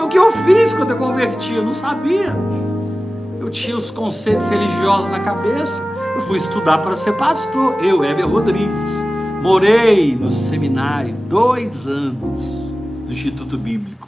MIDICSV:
0, 0, Header, 1, 3, 480
1, 0, Start_track
1, 0, Tempo, 991736
1, 147, Time_signature, 4, 2, 24, 8
1, 6633, End_track
2, 0, Start_track
2, 0, Title_t, "Muted trumpet"
2, 0, Program_c, 0, 59
2, 11, Note_on_c, 0, 69, 74
2, 441, Note_on_c, 0, 64, 42
2, 448, Note_off_c, 0, 69, 0
2, 479, Note_on_c, 0, 65, 66
2, 486, Note_off_c, 0, 64, 0
2, 646, Note_on_c, 0, 63, 54
2, 653, Note_off_c, 0, 65, 0
2, 1436, Note_off_c, 0, 63, 0
2, 2091, Note_on_c, 0, 65, 62
2, 2410, Note_on_c, 0, 67, 62
2, 2417, Note_off_c, 0, 65, 0
2, 2569, Note_on_c, 0, 70, 67
2, 2576, Note_off_c, 0, 67, 0
2, 2888, Note_on_c, 0, 72, 76
2, 2895, Note_off_c, 0, 70, 0
2, 3038, Note_off_c, 0, 72, 0
2, 3051, Note_on_c, 0, 70, 63
2, 3374, Note_on_c, 0, 72, 67
2, 3381, Note_off_c, 0, 70, 0
2, 3540, Note_on_c, 0, 69, 70
2, 3547, Note_off_c, 0, 72, 0
2, 3857, Note_on_c, 0, 67, 60
2, 3864, Note_off_c, 0, 69, 0
2, 4001, Note_off_c, 0, 67, 0
2, 4017, Note_on_c, 0, 68, 59
2, 4778, Note_off_c, 0, 68, 0
2, 6633, End_track
3, 0, Start_track
3, 0, Title_t, "Grand piano"
3, 0, Program_c, 1, 0
3, 0, Control_c, 1, 64, 127
3, 0, Note_on_c, 1, 41, 35
3, 0, Note_on_c, 1, 48, 35
3, 0, Note_on_c, 1, 50, 27
3, 0, Note_on_c, 1, 55, 34
3, 0, Note_on_c, 1, 57, 27
3, 0, Note_on_c, 1, 65, 28
3, 0, Note_on_c, 1, 69, 30
3, 0, Note_on_c, 1, 76, 33
3, 136, Note_off_c, 1, 41, 0
3, 145, Note_off_c, 1, 48, 0
3, 150, Note_off_c, 1, 50, 0
3, 150, Note_off_c, 1, 55, 0
3, 153, Note_off_c, 1, 57, 0
3, 153, Note_off_c, 1, 65, 0
3, 153, Control_c, 1, 64, 0
3, 156, Note_off_c, 1, 69, 0
3, 158, Note_off_c, 1, 76, 0
3, 165, Note_on_c, 1, 45, 42
3, 165, Note_on_c, 1, 55, 37
3, 167, Note_on_c, 1, 60, 38
3, 167, Note_on_c, 1, 63, 37
3, 170, Note_on_c, 1, 69, 43
3, 245, Control_c, 1, 64, 127
3, 1097, Note_on_c, 1, 44, 39
3, 1113, Control_c, 1, 64, 0
3, 1113, Note_on_c, 1, 54, 38
3, 1117, Note_off_c, 1, 45, 0
3, 1117, Note_off_c, 1, 55, 0
3, 1118, Note_off_c, 1, 60, 0
3, 1118, Note_off_c, 1, 63, 0
3, 1120, Note_off_c, 1, 69, 0
3, 1127, Note_on_c, 1, 58, 38
3, 1139, Note_on_c, 1, 60, 35
3, 1151, Note_on_c, 1, 68, 46
3, 1199, Control_c, 1, 64, 127
3, 1609, Note_on_c, 1, 70, 30
3, 1759, Note_on_c, 1, 72, 32
3, 1898, Note_off_c, 1, 70, 0
3, 1920, Note_on_c, 1, 74, 37
3, 2002, Note_off_c, 1, 72, 0
3, 2063, Note_off_c, 1, 44, 0
3, 2071, Note_off_c, 1, 54, 0
3, 2074, Note_on_c, 1, 43, 38
3, 2075, Control_c, 1, 64, 0
3, 2078, Note_off_c, 1, 58, 0
3, 2080, Note_on_c, 1, 53, 34
3, 2084, Note_off_c, 1, 60, 0
3, 2086, Note_on_c, 1, 58, 37
3, 2090, Note_off_c, 1, 68, 0
3, 2092, Note_on_c, 1, 60, 34
3, 2101, Note_on_c, 1, 72, 41
3, 2145, Control_c, 1, 64, 127
3, 2162, Note_off_c, 1, 74, 0
3, 3024, Note_off_c, 1, 53, 0
3, 3031, Note_on_c, 1, 53, 29
3, 3037, Note_on_c, 1, 55, 29
3, 3045, Note_on_c, 1, 67, 34
3, 3986, Note_off_c, 1, 43, 0
3, 3986, Note_off_c, 1, 53, 0
3, 3988, Note_off_c, 1, 55, 0
3, 3990, Control_c, 1, 64, 0
3, 3990, Note_on_c, 1, 39, 38
3, 3991, Note_on_c, 1, 51, 36
3, 3992, Note_off_c, 1, 58, 0
3, 3992, Note_off_c, 1, 67, 0
3, 3995, Note_off_c, 1, 60, 0
3, 3999, Note_on_c, 1, 54, 34
3, 4000, Note_off_c, 1, 72, 0
3, 4004, Note_on_c, 1, 56, 33
3, 4006, Note_on_c, 1, 61, 35
3, 4010, Note_on_c, 1, 65, 42
3, 4064, Control_c, 1, 64, 127
3, 4932, Note_off_c, 1, 51, 0
3, 4939, Note_on_c, 1, 44, 42
3, 4940, Note_on_c, 1, 51, 37
3, 4941, Note_off_c, 1, 54, 0
3, 4947, Note_off_c, 1, 39, 0
3, 4948, Note_on_c, 1, 54, 37
3, 4950, Control_c, 1, 64, 0
3, 4950, Note_on_c, 1, 58, 39
3, 4954, Note_off_c, 1, 56, 0
3, 4955, Note_off_c, 1, 61, 0
3, 4957, Note_off_c, 1, 65, 0
3, 4958, Note_on_c, 1, 60, 37
3, 4966, Note_on_c, 1, 65, 44
3, 5047, Control_c, 1, 64, 127
3, 5907, Note_off_c, 1, 44, 0
3, 5908, Note_off_c, 1, 51, 0
3, 5908, Note_off_c, 1, 60, 0
3, 5910, Note_on_c, 1, 37, 36
3, 5912, Note_off_c, 1, 54, 0
3, 5912, Note_off_c, 1, 65, 0
3, 5913, Note_off_c, 1, 58, 0
3, 5913, Note_on_c, 1, 49, 31
3, 5913, Note_on_c, 1, 63, 34
3, 5915, Note_on_c, 1, 60, 34
3, 5916, Control_c, 1, 64, 0
3, 5920, Note_on_c, 1, 65, 41
3, 5989, Control_c, 1, 64, 127
3, 6633, Note_off_c, 1, 37, 0
3, 6633, Note_off_c, 1, 49, 0
3, 6633, Note_off_c, 1, 60, 0
3, 6633, Note_off_c, 1, 63, 0
3, 6633, Note_off_c, 1, 65, 0
3, 6633, End_track
0, 0, End_of_file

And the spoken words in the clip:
o que eu fiz quando eu converti, eu não sabia. Eu tinha os conceitos religiosos na cabeça. Eu fui estudar para ser pastor. Eu, Heber Rodrigues. Morei no seminário dois anos, no Instituto Bíblico.